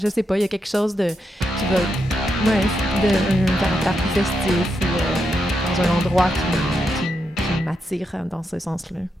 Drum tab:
CC |--------|--------|--------|--------|
RD |--------|xxxxxxxx|xxxxxxxx|xxxxxxxx|
HH |x-x-x-x-|--------|--------|--------|
SD |--------|--o---o-|--o---o-|--o---o-|
BD |--------|o---oo-o|o---oo-o|o---oo-o|

CC |--------|---x----|
RD |xxxxxxx-|--------|
HH |--------|--------|
SD |--o---oo|o-------|
BD |o---oo--|o--o----|